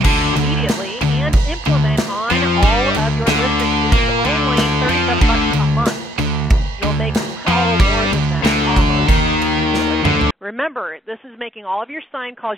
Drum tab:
CC |x-x-x-x-x-x-x-x-|x-x-x-x-x-x-x-x-|x-x-x-x-x-x-x-x-|x-x-x-x-x-x-----|
SD |----o-------o---|----o-------o---|----o-------o---|----o-------o---|
T2 |----------------|----------------|----------------|--------------o-|
FT |----------------|----------------|----------------|---------------o|
BD |o-------o-------|o-------o-------|o-------o-------|o-----o-o-------|